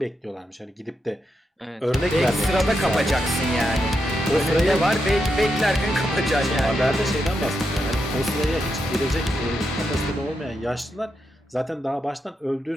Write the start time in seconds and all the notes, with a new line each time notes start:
1.94 G1 G2 D3 G3 B3 D4, kick, crash
2.10 G1 G2 D3 G3 B3 D4, crash
2.27 G1 G2 D3 G3 B3 D4, snare, crash
2.43 G2 D3 G3 B3 D4 F#4 F#5, kick, crash
2.60 G1 G2 D3 G3 B3 D4 G4 G5, kick, crash
2.77 G1 G2 D3 G3 B3 D4, crash
2.93 D#2 G2 D3 G3 B3 D4, snare, crash
3.09 E1 E2 B2 E3 G3 B3 E4 A4 A5, kick, crash
3.26 E1 E2 B2 E3 G3 B3 E4 G4 G5, crash
3.42 E1 E2 B2 E3 G3 B3 E4 E5, crash
3.59 E1 E2 B2 E3 G3 B3 E4 E5, snare, crash
3.75 E2 B2 E3 G3 B3 E4 A4 A5, kick, crash
3.93 E1 E2 B2 E3 G3 B3 E4 G4 G5, kick, crash
4.09 E1 E2 B2 E3 G3 B3 E4, crash
4.26 E1 E2 B2 E3 G3 B3 E4, snare, crash
4.42 C2 E2 B2 E3 G3 B3 E4, crash
4.59 D2 D3 F#3 A3 D4, kick, crash
4.75 D2 D3 F#3 A3 D4, crash
4.92 D2 D3 F#3 A3 D4, snare, crash
5.09 D3 F#3 A3 D4 F#4 F#5, kick, crash
5.25 D2 D3 F#3 A3 D4, kick, crash
5.42 D2 D3 F#3 A3 D4, crash
5.59 D2 D3 F#3 A3 D4, snare, crash
5.73 C2 C3 G3 C4 E4 G4 G5, kick, crash
5.88 C2 G3 C4 E4 A5
5.92 C3 A4, snare
6.07 C2 C3 G3 C4 E4 G4 G5
6.25 C2 C3 G3 C4 E4, snare
6.41 C3 G3 C4 E4, snare
6.58 C2 C3 G3 C4 E4 G4 G5, kick, snare
6.77 C2 C3 G3 C4 E4
6.92 C2 C3 G3 C4 E4, snare
7.08 F#1 C3 G3 C4 E4, snare
7.26 G1 G2 D3 G3 B3 D4 G4, kick, open hi-hat
7.43 G2, open hi-hat
7.60 G1 G2 D3 G3 B3 D4 G4, snare, open hi-hat
7.76 G1 G2 D3 G3 B3 D4 G4, kick, open hi-hat
7.93 C2 G2 D3 G3 B3 D4 G4, kick, open hi-hat
8.10 G1, open hi-hat
8.26 D2 G2 D3 G3 B3 D4 G4, snare, open hi-hat
8.43 E1 E2 B2 E3 B3 E4 G4, kick, open hi-hat
8.60 E1 E2 B2 E3 B3 E4 G4, open hi-hat
8.77 E1, open hi-hat
8.94 E1 E2 B2 E3 B3 E4 G4, snare, open hi-hat
9.09 E1 E2 B2 E3 B3 E4 G4, kick, open hi-hat
9.27 E1 E2 B2 E3 B3 E4 G4, kick, snare
9.44 E1
9.60 E1 E2 B2 E3 B3 E4 G4, snare
9.77 A1 E2 B2 E3 B3 E4 G4, snare
9.93 G1 G2 D3 G3 B3 D4, snare, floor tom, china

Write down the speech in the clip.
bekliyorlarmış. Hani gidip de evet. örnek belki vermek sırada için kapacaksın sadece. yani. O Önünde sıraya var belki beklerken kapacaksın yani. Haberde şeyden bahsediyorlar. hani o sıraya hiç girecek e, kapasitede olmayan yaşlılar zaten daha baştan öldüğü